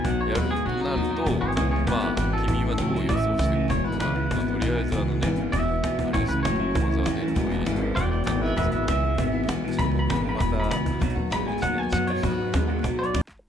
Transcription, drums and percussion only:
0.05 cajon bass loud
0.35 cajon slap loud
0.51 cajon slap soft
0.66 cajon slap medium
0.81 cajon slap soft
0.96 cajon slap soft
1.11 cajon slap soft
1.26 cajon bass loud
1.57 cajon slap loud
1.72 cajon slap soft
1.87 cajon bass loud
2.03 cajon slap soft
2.17 cajon slap loud
2.48 cajon bass loud
2.63 cajon slap soft
2.78 cajon slap loud
2.93 cajon slap soft
3.09 cajon bass loud
3.24 cajon slap soft
3.39 cajon slap loud
3.54 cajon slap soft
3.70 cajon bass loud
4.00 cajon slap loud
4.16 cajon slap soft
4.31 cajon bass loud
4.47 cajon slap soft
4.62 cajon slap loud
4.77 cajon slap soft
4.92 cajon bass loud
5.23 cajon slap loud
5.38 cajon slap soft
5.53 cajon bass loud
5.69 cajon slap soft
5.84 cajon slap loud
5.99 cajon bass medium
6.14 cajon bass loud
6.45 cajon slap loud
6.75 cajon bass loud
6.91 cajon slap soft
7.06 cajon slap loud
7.36 cajon bass loud
7.66 cajon slap loud
7.82 cajon slap soft
7.97 cajon bass loud
8.12 cajon slap soft
8.27 cajon slap loud
8.42 cajon slap soft
8.58 cajon bass loud
8.73 cajon slap soft
8.88 cajon slap loud
9.18 cajon bass loud
9.34 cajon slap soft
9.49 cajon slap loud
9.64 cajon slap soft
9.79 cajon bass loud
9.95 cajon slap soft
10.10 cajon slap loud
10.25 cajon slap soft
10.40 cajon bass loud
10.56 cajon slap soft
10.71 cajon slap loud
10.86 cajon bass medium
11.01 cajon bass loud
11.17 cajon slap soft
11.32 cajon slap loud
11.48 cajon slap soft
11.63 cajon bass loud
11.93 cajon slap loud
12.08 cajon slap soft
12.23 cajon bass loud
12.39 cajon slap soft
12.54 cajon slap loud
12.69 cajon slap soft
12.84 cajon bass loud
13.15 cajon slap loud

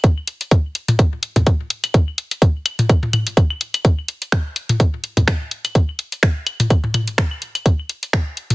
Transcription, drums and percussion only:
0.04 kick loud
0.04 closed hi-hat soft
0.27 closed hi-hat medium
0.41 closed hi-hat soft
0.51 kick loud
0.51 closed hi-hat soft
0.75 closed hi-hat medium
0.88 closed hi-hat soft
0.88 mid tom medium
0.99 kick loud
0.99 closed hi-hat soft
1.23 closed hi-hat medium
1.36 kick medium
1.36 closed hi-hat soft
1.36 mid tom medium
1.47 kick loud
1.47 closed hi-hat soft
1.70 closed hi-hat loud
1.84 closed hi-hat medium
1.84 claves medium
1.94 kick loud
1.94 closed hi-hat soft
2.18 closed hi-hat medium
2.31 closed hi-hat soft
2.42 kick loud
2.42 closed hi-hat soft
2.66 closed hi-hat medium
2.66 claves medium
2.79 closed hi-hat soft
2.79 mid tom medium
2.89 kick loud
2.89 closed hi-hat soft
3.03 mid tom medium
3.13 closed hi-hat medium
3.13 mid tom medium
3.13 claves medium
3.27 closed hi-hat soft
3.37 kick loud
3.37 closed hi-hat soft
3.50 claves medium
3.61 closed hi-hat medium
3.74 closed hi-hat medium
3.74 claves medium
3.85 kick loud
3.85 closed hi-hat soft
4.08 closed hi-hat medium
4.22 closed hi-hat soft
4.32 finger snap medium
4.32 kick loud
4.32 closed hi-hat soft
4.56 closed hi-hat medium
4.69 closed hi-hat medium
4.69 mid tom medium
4.80 kick loud
4.80 closed hi-hat soft
5.04 closed hi-hat medium
5.17 kick medium
5.17 closed hi-hat soft
5.17 mid tom medium
5.28 finger snap medium
5.28 kick loud
5.28 closed hi-hat soft
5.51 closed hi-hat medium
5.65 closed hi-hat soft
5.65 claves medium
5.75 kick loud
5.75 closed hi-hat soft
5.99 closed hi-hat medium
6.12 closed hi-hat soft
6.23 finger snap medium
6.23 kick loud
6.23 closed hi-hat soft
6.47 closed hi-hat medium
6.47 claves medium
6.60 closed hi-hat medium
6.60 mid tom medium
6.70 kick loud
6.70 closed hi-hat soft
6.84 mid tom medium
6.94 closed hi-hat medium
6.94 mid tom medium
6.94 claves soft
7.08 closed hi-hat soft
7.18 finger snap medium
7.18 kick loud
7.18 closed hi-hat soft
7.31 claves medium
7.42 closed hi-hat medium
7.55 closed hi-hat soft
7.55 claves medium
7.66 kick loud
7.66 closed hi-hat soft
7.89 closed hi-hat medium
8.03 closed hi-hat medium
8.13 finger snap medium
8.13 kick loud
8.13 closed hi-hat soft
8.37 closed hi-hat medium
8.50 closed hi-hat medium
8.50 mid tom medium

